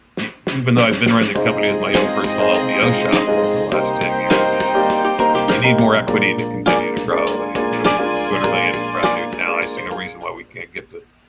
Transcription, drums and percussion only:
0.17 snare
0.47 snare
0.77 snare
0.91 snare
1.06 snare
1.21 snare
1.36 kick, closed hi-hat
1.65 closed hi-hat
1.95 snare, closed hi-hat
2.24 kick, closed hi-hat
2.54 closed hi-hat
2.83 kick, closed hi-hat
2.99 snare
3.13 snare, closed hi-hat
3.42 open hi-hat
3.72 kick, closed hi-hat
4.01 kick, closed hi-hat
4.31 snare, closed hi-hat
4.60 kick, snare, closed hi-hat
4.90 kick, closed hi-hat
5.19 kick, closed hi-hat
5.35 snare
5.50 snare, closed hi-hat
5.78 kick, closed hi-hat
6.08 kick, closed hi-hat
6.38 closed hi-hat
6.68 snare, closed hi-hat
6.97 kick, snare, closed hi-hat
7.27 closed hi-hat
7.55 kick, closed hi-hat
7.72 snare
7.85 snare, closed hi-hat
8.15 open hi-hat
8.44 kick, closed hi-hat
8.74 kick, closed hi-hat
9.04 snare, closed hi-hat
9.32 kick, closed hi-hat
9.62 kick, closed hi-hat
9.91 kick, closed hi-hat
10.22 snare
10.36 snare
10.51 snare
10.65 snare

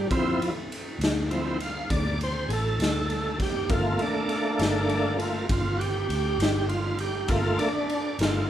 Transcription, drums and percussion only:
0.11 kick, ride
0.42 ride
0.72 ride
1.01 snare, ride
1.31 ride
1.60 ride
1.90 kick, ride
2.21 ride
2.50 ride
2.80 snare, ride
3.10 ride
3.40 kick, snare, ride
3.70 kick, ride
3.99 ride
4.29 ride
4.59 snare, ride
4.89 ride
5.20 ride
5.49 kick, ride
5.81 ride
6.10 ride
6.40 snare, ride
6.69 ride
6.98 ride
7.28 kick, ride
7.59 ride
7.89 ride
8.19 snare, ride

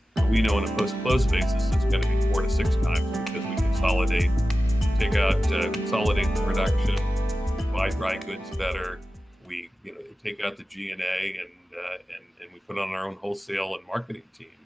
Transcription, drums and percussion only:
0.17 kick, claves, shaker
0.36 shaker
0.49 udu, shaker
0.67 shaker
0.79 finger snap, shaker
1.10 kick, claves, shaker
1.28 udu, shaker
1.42 shaker
1.59 shaker
1.72 kick, shaker
1.90 shaker
2.03 finger snap, claves, shaker
2.21 shaker
2.34 shaker
2.52 udu, shaker
2.65 kick, shaker
2.83 shaker
2.95 udu, claves, shaker
3.14 shaker
3.27 finger snap, shaker
3.57 kick, shaker
3.76 udu, shaker
3.89 claves, shaker
4.07 shaker
4.19 kick, shaker
4.38 shaker
4.50 finger snap, shaker
4.69 shaker
4.81 kick, claves, shaker
4.99 udu, shaker
5.12 kick, shaker
5.31 shaker
5.44 udu, shaker
5.62 shaker
5.74 finger snap, claves, shaker
6.05 kick, shaker
6.22 udu, shaker
6.36 shaker
6.54 shaker
6.67 kick, claves, shaker
6.85 shaker
6.97 finger snap, shaker
7.16 shaker
7.29 shaker
7.46 udu, shaker
7.60 kick, claves, shaker
7.78 shaker
7.91 udu, shaker
8.09 shaker
8.21 finger snap, shaker
8.52 kick, claves, shaker
8.70 udu, shaker
8.84 shaker
9.02 shaker
9.14 kick, shaker
9.33 shaker
9.45 finger snap, claves, shaker
9.64 shaker
9.76 kick, shaker
9.94 udu, shaker

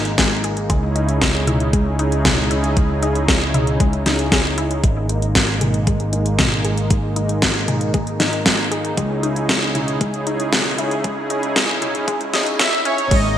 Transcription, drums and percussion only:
0.05 closed hi-hat
0.18 kick, snare, closed hi-hat
0.44 closed hi-hat
0.57 closed hi-hat
0.70 kick, closed hi-hat
0.96 closed hi-hat
1.09 closed hi-hat
1.22 kick, snare, closed hi-hat
1.47 closed hi-hat, mid tom
1.60 closed hi-hat
1.73 kick, closed hi-hat
1.99 closed hi-hat
2.12 closed hi-hat
2.25 kick, snare, closed hi-hat, mid tom
2.51 closed hi-hat
2.64 closed hi-hat
2.77 kick, closed hi-hat
3.03 closed hi-hat
3.15 closed hi-hat
3.28 kick, snare, closed hi-hat
3.41 closed hi-hat
3.54 closed hi-hat, mid tom
3.67 closed hi-hat
3.80 kick, closed hi-hat
3.93 closed hi-hat
4.06 snare, closed hi-hat
4.19 closed hi-hat
4.32 kick, snare, closed hi-hat
4.58 closed hi-hat
4.71 closed hi-hat
4.84 kick, closed hi-hat
5.09 closed hi-hat
5.22 closed hi-hat
5.35 kick, snare, closed hi-hat
5.61 closed hi-hat, mid tom
5.74 closed hi-hat
5.87 kick, closed hi-hat
6.00 closed hi-hat
6.13 closed hi-hat
6.26 closed hi-hat
6.39 kick, snare, closed hi-hat, mid tom
6.65 closed hi-hat
6.77 closed hi-hat
6.90 kick, closed hi-hat
7.16 closed hi-hat
7.29 closed hi-hat
7.42 kick, snare, closed hi-hat
7.68 closed hi-hat, mid tom
7.81 closed hi-hat
7.94 kick, closed hi-hat
8.07 closed hi-hat
8.20 snare, closed hi-hat
8.33 closed hi-hat
8.46 kick, snare, closed hi-hat
8.72 closed hi-hat
8.85 closed hi-hat
8.97 kick, closed hi-hat
9.23 closed hi-hat
9.36 closed hi-hat
9.49 kick, snare, closed hi-hat
9.75 closed hi-hat, mid tom
9.88 closed hi-hat
10.01 kick, closed hi-hat
10.14 closed hi-hat
10.27 closed hi-hat
10.40 closed hi-hat
10.53 kick, snare, closed hi-hat, mid tom
10.78 closed hi-hat
10.91 closed hi-hat
11.04 kick, closed hi-hat
11.30 closed hi-hat
11.43 closed hi-hat
11.56 kick, snare, closed hi-hat
11.82 closed hi-hat, mid tom
11.95 closed hi-hat
12.08 kick, closed hi-hat
12.21 closed hi-hat
12.34 snare, closed hi-hat
12.46 closed hi-hat
12.59 kick, snare, closed hi-hat
12.85 closed hi-hat
12.98 closed hi-hat
13.11 kick, closed hi-hat, crash

